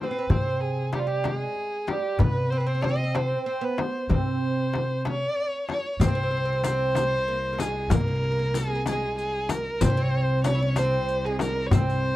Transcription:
0.00 0.10 C4 soft
0.00 0.31 B4 medium
0.11 0.17 C4 medium
0.19 0.25 C4 soft
0.30 1.43 C3 medium
0.30 0.89 C4 medium
0.30 0.62 C5 medium
0.30 darbuka dum medium
0.30 frame drum medium
0.46 darbuka ka soft
0.61 0.93 G#4 medium
0.61 darbuka ka soft
0.93 1.06 G3 medium
0.93 1.01 G4 medium
0.93 darbuka tek medium
0.93 frame drum medium
0.99 1.09 F4 medium
1.07 1.24 G3 medium
1.07 1.27 G4 medium
1.24 1.87 G#3 medium
1.24 1.89 G#4 medium
1.24 darbuka tek medium
1.24 frame drum medium
1.56 darbuka ka soft
1.87 2.19 G3 medium
1.87 2.20 G4 medium
1.87 darbuka tek medium
1.87 frame drum medium
2.19 3.33 C3 medium
2.19 2.52 B3 medium
2.19 2.52 B4 medium
2.19 darbuka dum medium
2.19 frame drum medium
2.35 darbuka ka soft
2.50 2.59 C4 medium
2.50 2.59 C5 medium
2.50 darbuka ka soft
2.57 2.65 C4 medium
2.57 2.68 B4 medium
2.66 2.73 C4 medium
2.66 2.85 C5 medium
2.75 2.80 C4 soft
2.81 2.88 C4 medium
2.81 3.18 D#5 medium
2.81 darbuka tek medium
2.81 frame drum medium
2.89 2.94 C4 medium
2.96 3.03 C4 medium
3.04 3.12 C4 medium
3.15 3.45 C4 medium
3.15 3.46 C5 medium
3.15 darbuka tek medium
3.15 frame drum medium
3.46 3.63 C4 medium
3.46 3.65 C5 medium
3.46 darbuka ka soft
3.61 4.09 B3 medium
3.61 3.81 B4 medium
3.78 4.11 C5 medium
3.78 darbuka tek medium
3.78 frame drum medium
4.09 5.24 C3 medium
4.09 5.65 C4 medium
4.09 5.02 C5 medium
4.09 darbuka dum medium
4.09 frame drum medium
4.41 darbuka ka soft
4.74 darbuka tek medium
4.74 frame drum medium
5.05 6.00 C#4 medium
5.05 5.66 C#5 loud
5.05 darbuka tek medium
5.05 frame drum medium
5.37 darbuka ka soft
5.69 5.94 C#5 medium
5.69 darbuka tek medium
5.69 frame drum medium
5.94 6.04 C#5 medium
6.00 9.79 C2 medium
6.00 7.14 C3 medium
6.00 6.07 C4 medium
6.00 6.65 C5 loud
6.00 riq medium
6.00 darbuka dum medium
6.00 frame drum medium
6.08 6.14 C4 medium
6.15 6.22 C4 medium
6.15 darbuka ka soft
6.23 6.30 C4 soft
6.31 6.36 C4 medium
6.31 darbuka ka soft
6.37 6.44 C4 medium
6.45 6.52 C4 medium
6.53 6.61 C4 soft
6.64 7.24 C4 medium
6.64 7.61 C5 loud
6.64 riq medium
6.64 darbuka tek medium
6.64 frame drum medium
6.95 riq soft
6.95 darbuka tek medium
6.95 frame drum medium
7.28 7.52 A#3 medium
7.53 7.59 A#3 soft
7.59 7.92 G#3 medium
7.59 7.94 G#4 medium
7.59 riq soft
7.59 darbuka tek medium
7.59 frame drum medium
7.90 9.04 C3 medium
7.90 7.99 A#3 medium
7.90 8.58 A#4 medium
7.90 riq medium
7.90 darbuka dum loud
7.90 frame drum medium
8.00 8.07 A#3 medium
8.06 8.14 A#3 medium
8.06 darbuka ka soft
8.15 8.22 A#3 soft
8.23 8.30 A#3 soft
8.23 darbuka ka soft
8.32 8.38 A#3 soft
8.39 8.45 A#3 soft
8.46 8.52 A#3 soft
8.54 8.58 A#3 soft
8.54 8.87 G#4 medium
8.54 riq medium
8.54 frame drum medium
8.60 8.66 A#3 soft
8.67 8.74 A#3 medium
8.75 8.82 A#3 soft
8.86 9.85 G#3 medium
8.86 9.17 G#4 medium
8.86 riq soft
8.86 darbuka tek medium
8.86 frame drum medium
9.18 9.51 G#4 medium
9.18 riq soft
9.49 9.82 A#4 medium
9.49 riq soft
9.49 darbuka tek medium
9.49 frame drum medium
9.80 12.16 C2 medium
9.80 10.95 C3 loud
9.80 9.89 C4 medium
9.80 10.44 C5 loud
9.80 riq medium
9.80 darbuka dum medium
9.80 frame drum medium
9.90 9.96 C#4 medium
9.97 10.42 C4 medium
9.97 darbuka ka soft
10.13 darbuka ka soft
10.44 10.53 C#4 medium
10.44 10.79 C#5 medium
10.44 riq medium
10.44 darbuka tek medium
10.44 frame drum medium
10.55 10.60 E4 medium
10.62 10.78 C#4 medium
10.76 11.27 C4 medium
10.76 11.27 C5 medium
10.76 riq soft
10.76 darbuka tek medium
10.76 frame drum medium
11.09 riq soft
11.25 11.74 G#3 medium
11.25 11.41 G#4 medium
11.39 11.68 A#4 medium
11.39 riq soft
11.39 darbuka tek medium
11.39 frame drum medium
11.67 11.74 C#5 medium
11.71 12.16 C3 medium
11.71 12.16 C4 medium
11.71 12.16 C5 loud
11.71 riq medium
11.71 darbuka dum loud
11.71 frame drum loud
11.87 riq soft
11.87 darbuka ka soft
12.03 darbuka ka soft

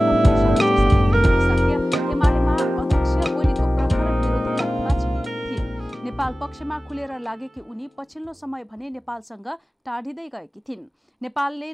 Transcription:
0.00 0.23 A2 medium
0.00 0.24 G3 medium
0.00 0.25 B3 medium
0.00 0.26 D4 medium
0.00 0.59 E4 medium
0.00 1.26 E4 medium
0.00 0.27 A4 medium
0.11 muted fingered electric bass stroke soft
0.23 0.52 G1 medium
0.23 1.09 A2 medium
0.23 1.09 G3 medium
0.23 1.10 B3 medium
0.23 1.10 D4 medium
0.23 1.11 A4 medium
0.23 kick medium
0.23 closed hi-hat medium
0.45 0.55 A3 soft
0.45 0.55 D4 medium
0.45 0.55 G4 medium
0.45 0.54 B4 medium
0.56 cross-stick loud
0.56 closed hi-hat medium
0.61 1.14 G4 medium
0.78 0.89 G1 medium
0.90 1.25 F#1 medium
0.90 kick medium
0.90 closed hi-hat soft
1.13 1.78 A#4 medium
1.13 cross-stick soft
1.23 1.68 F1 medium
1.23 2.09 F3 medium
1.23 2.09 C4 medium
1.23 2.10 D#4 medium
1.23 2.10 G4 medium
1.23 2.10 A#4 medium
1.23 kick medium
1.23 closed hi-hat medium
1.58 closed hi-hat medium
1.79 muted fingered electric bass stroke soft
1.92 2.10 A#3 medium
1.92 2.10 D#4 medium
1.92 2.10 G4 medium
1.92 2.10 C5 medium
1.92 cross-stick loud
1.92 closed hi-hat medium
2.12 muted fingered electric bass stroke soft
2.23 2.51 A#1 medium
2.23 2.80 F3 medium
2.23 2.81 C4 medium
2.23 2.81 D#4 medium
2.23 2.82 G4 medium
2.23 2.82 C5 medium
2.23 kick medium
2.23 closed hi-hat medium
2.58 2.76 A#3 medium
2.58 2.76 D#4 medium
2.58 2.76 G4 medium
2.58 2.76 C5 medium
2.58 closed hi-hat medium
2.78 muted fingered electric bass stroke soft
2.90 3.19 C2 medium
2.90 3.75 F3 medium
2.90 3.76 C4 medium
2.90 3.24 D#4 medium
2.90 3.25 G4 medium
2.90 3.25 A#4 medium
2.90 kick medium
2.90 closed hi-hat medium
3.22 cross-stick medium
3.22 closed hi-hat medium
3.44 3.58 A#4 soft
3.44 3.57 G5 medium
3.44 kick medium
3.56 3.86 B1 medium
3.56 3.77 G4 soft
3.56 3.77 D#5 medium
3.56 closed hi-hat soft
3.78 3.91 D#4 soft
3.78 4.09 C5 medium
3.78 cross-stick soft
3.90 4.35 A#1 medium
3.90 4.33 A#2 medium
3.90 4.33 G#3 medium
3.90 4.33 C4 medium
3.90 4.34 D#4 medium
3.90 4.60 D#4 medium
3.90 4.34 A#4 medium
3.90 kick medium
3.90 closed hi-hat medium
4.23 closed hi-hat soft
4.44 5.39 A#2 medium
4.44 5.39 G#3 medium
4.44 5.40 C4 soft
4.44 4.50 D4 soft
4.44 5.41 A#4 medium
4.44 muted fingered electric bass stroke soft
4.53 5.43 D#4 soft
4.57 5.25 F4 medium
4.57 cross-stick medium
4.57 closed hi-hat medium
4.78 muted fingered electric bass stroke soft
4.90 5.18 C2 medium
4.90 kick medium
4.90 closed hi-hat medium
5.24 5.82 A#4 loud
5.24 closed hi-hat medium
5.45 muted fingered electric bass stroke soft
5.57 5.85 A#1 medium
5.57 6.24 A#2 medium
5.57 6.24 G#3 medium
5.57 6.25 C4 medium
5.57 6.25 D#4 medium
5.57 6.25 A#4 medium
5.57 kick medium
5.57 closed hi-hat medium
5.80 5.95 G#4 medium
5.89 cross-stick medium
5.89 closed hi-hat medium
5.94 6.26 G4 medium
6.12 6.23 A#1 medium
6.23 6.52 D2 medium
6.23 7.36 D3 medium
6.23 7.36 A3 medium
6.23 7.36 C4 medium
6.23 kick medium
6.23 closed hi-hat soft
6.27 7.37 E4 medium
6.27 6.33 F#4 medium
6.27 8.55 A4 medium
6.34 7.40 G4 medium
6.46 cross-stick soft
6.56 7.02 D2 medium
6.56 closed hi-hat medium
6.89 cross-stick soft
6.89 closed hi-hat soft
7.12 muted fingered electric bass stroke soft
7.24 cross-stick medium
7.24 closed hi-hat medium
7.43 closed hi-hat soft
7.56 8.14 D3 medium
7.56 8.15 A3 medium
7.56 8.15 C4 medium
7.56 8.15 E4 medium
7.56 8.16 A4 medium
7.56 kick medium
7.56 cross-stick soft
7.56 closed hi-hat medium
7.79 cross-stick soft
7.91 closed hi-hat medium
8.11 muted fingered electric bass stroke soft
8.11 closed hi-hat soft
8.23 8.52 F#2 medium
8.23 9.09 D3 medium
8.23 9.09 A3 medium
8.23 9.10 C4 medium
8.23 9.10 E4 medium
8.23 9.10 G4 medium
8.23 kick medium
8.23 closed hi-hat medium
8.55 cross-stick medium
8.55 closed hi-hat medium
8.77 kick medium
8.89 9.19 D#2 medium
8.89 closed hi-hat soft
9.12 cross-stick soft

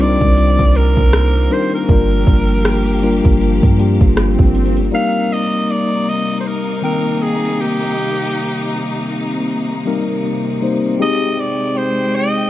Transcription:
0.00 0.17 C2 loud
0.00 1.86 D#3 medium
0.00 1.50 G3 medium
0.00 4.89 A#3 medium
0.00 1.51 C4 medium
0.00 1.86 C4 medium
0.00 1.51 D4 medium
0.00 1.51 D#4 medium
0.00 1.02 F4 medium
0.00 1.52 A#4 loud
0.00 0.78 D5 loud
0.00 swell medium
0.21 0.58 C2 loud
0.21 kick medium
0.21 closed hi-hat soft
0.37 closed hi-hat medium
0.59 0.96 C2 loud
0.59 kick medium
0.59 closed hi-hat soft
0.75 1.54 A#4 medium
0.75 closed hi-hat medium
0.97 1.49 C2 medium
0.97 kick medium
1.13 cross-stick loud
1.13 closed hi-hat medium
1.35 closed hi-hat soft
1.50 1.78 G3 medium
1.50 1.78 C4 medium
1.50 1.78 D4 medium
1.50 1.78 D#4 medium
1.50 1.79 A#4 medium
1.50 1.74 C5 medium
1.50 closed hi-hat soft
1.64 closed hi-hat soft
1.75 4.14 A#4 medium
1.75 closed hi-hat medium
1.88 2.26 G1 loud
1.88 4.90 F3 medium
1.88 2.64 G3 medium
1.88 2.64 A#3 medium
1.88 2.64 D4 medium
1.88 2.64 F4 medium
1.88 4.90 G4 medium
1.88 2.65 A#4 loud
1.88 kick loud
1.88 closed hi-hat medium
2.11 closed hi-hat medium
2.27 3.21 G1 loud
2.27 kick medium
2.27 closed hi-hat medium
2.48 closed hi-hat medium
2.65 cross-stick loud
2.65 closed hi-hat medium
2.87 closed hi-hat soft
3.02 3.54 G3 medium
3.02 3.55 A#3 medium
3.02 3.55 D4 medium
3.02 3.55 F4 medium
3.02 3.55 A#4 medium
3.02 closed hi-hat medium
3.25 3.61 G1 medium
3.25 kick medium
3.25 closed hi-hat soft
3.41 closed hi-hat medium
3.63 3.99 G2 medium
3.63 kick medium
3.63 closed hi-hat soft
3.78 4.54 G3 medium
3.78 4.54 A#3 medium
3.78 4.54 D4 medium
3.78 4.54 F4 medium
3.78 4.55 G4 medium
3.78 closed hi-hat medium
4.01 4.37 G1 loud
4.01 kick medium
4.17 cross-stick loud
4.17 closed hi-hat medium
4.39 4.91 G1 medium
4.39 kick medium
4.39 closed hi-hat soft
4.55 closed hi-hat medium
4.66 closed hi-hat medium
4.77 closed hi-hat soft
4.85 closed hi-hat soft
4.92 12.49 C3 medium
4.92 5.95 G3 loud
4.92 5.95 A#3 medium
4.92 10.96 A#3 medium
4.92 5.95 C4 medium
4.92 10.96 D#4 medium
4.92 5.95 D#4 loud
4.92 5.96 A#4 loud
4.92 5.34 F5 loud
5.33 5.72 D#5 loud
5.71 6.10 D5 loud
6.09 6.40 D#5 loud
6.41 6.48 C5 medium
6.47 6.84 A#4 medium
6.82 7.85 D#3 medium
6.82 7.85 A#3 medium
6.82 7.85 C4 medium
6.82 7.85 D#4 medium
6.82 7.24 A#4 medium
6.82 7.85 G5 medium
7.22 7.62 G#4 medium
7.60 9.11 G4 medium
9.85 10.38 G3 loud
9.85 10.38 A#3 medium
9.85 10.38 C4 medium
9.85 10.39 D#4 medium
9.85 10.39 A#4 loud
10.61 10.89 G3 medium
10.61 10.89 A#3 medium
10.61 10.90 C4 medium
10.61 10.90 D#4 medium
10.61 10.90 C5 medium
10.99 12.02 G#3 loud
10.99 12.49 G#3 medium
10.99 12.03 C4 loud
10.99 12.03 D#4 loud
10.99 12.02 G4 loud
10.99 12.03 G#4 loud
10.99 11.41 D#5 loud
10.99 12.49 G5 medium
11.40 11.79 D5 loud
11.78 12.17 C5 loud
12.16 12.49 D#5 loud

